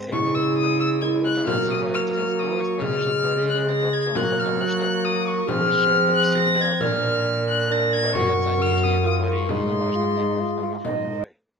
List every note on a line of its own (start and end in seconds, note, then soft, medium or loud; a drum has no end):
0.00 0.11 C4 medium
0.11 1.42 C#3 medium
0.11 0.97 G#3 medium
0.11 0.98 E4 medium
0.11 0.36 C#6 loud
0.11 frame drum medium
0.35 0.57 E6 loud
0.57 0.79 D#6 loud
0.80 0.88 E6 loud
1.01 1.48 G#3 medium
1.01 1.48 E4 medium
1.01 1.09 G#6 loud
1.25 1.46 F#6 loud
1.46 2.82 F#3 medium
1.46 2.81 A#3 medium
1.46 2.81 F#4 medium
1.46 1.69 F6 loud
1.46 frame drum medium
1.71 1.79 D#6 medium
1.94 2.02 F6 loud
2.16 2.41 F6 loud
2.39 2.61 D#6 medium
2.60 2.81 C#6 medium
2.81 4.14 C#3 medium
2.81 4.00 G#3 medium
2.81 4.18 G#4 medium
2.81 3.47 F6 loud
2.81 frame drum medium
3.50 3.70 F#6 medium
3.71 3.95 A#6 loud
3.93 4.18 G#6 loud
4.15 5.46 F#3 medium
4.15 4.59 A#3 medium
4.15 4.60 F#4 medium
4.15 4.41 F#6 loud
4.15 frame drum medium
4.40 4.62 F6 loud
4.60 5.47 A#3 medium
4.60 5.47 F#4 medium
4.60 4.81 F#6 loud
4.81 5.06 F#6 loud
5.05 5.29 D#6 loud
5.28 5.49 C#6 loud
5.47 6.78 F3 medium
5.47 6.78 C4 medium
5.47 6.48 G#4 medium
5.47 6.14 F6 loud
5.47 frame drum medium
6.16 6.37 F#6 loud
6.38 6.62 A#6 loud
6.61 6.82 G#6 loud
6.80 8.16 A#2 medium
6.80 7.69 D4 medium
6.80 7.68 A#4 medium
6.80 7.48 F6 loud
6.80 frame drum medium
7.50 7.73 F#6 loud
7.69 8.17 D4 medium
7.69 8.14 A#4 medium
7.69 7.94 A#6 loud
7.93 8.15 G#6 loud
8.14 9.50 F#2 medium
8.14 9.07 F#4 medium
8.14 9.52 A#4 medium
8.14 8.63 C#6 loud
8.14 frame drum medium
8.62 8.85 F6 loud
8.83 9.05 D#6 loud
9.05 9.49 F4 medium
9.05 9.14 D#6 loud
9.30 9.51 C#6 medium
9.49 10.65 G#2 medium
9.49 9.90 D#4 medium
9.49 10.63 G#4 medium
9.49 10.62 C6 loud
9.49 frame drum medium
9.95 10.18 F4 medium
10.17 10.41 D#4 medium
10.40 10.62 F4 medium
10.62 10.73 F4 medium
10.85 11.24 G#2 medium
10.85 11.24 D#4 medium
10.85 11.24 C5 medium
10.85 11.24 D#5 medium
10.85 frame drum medium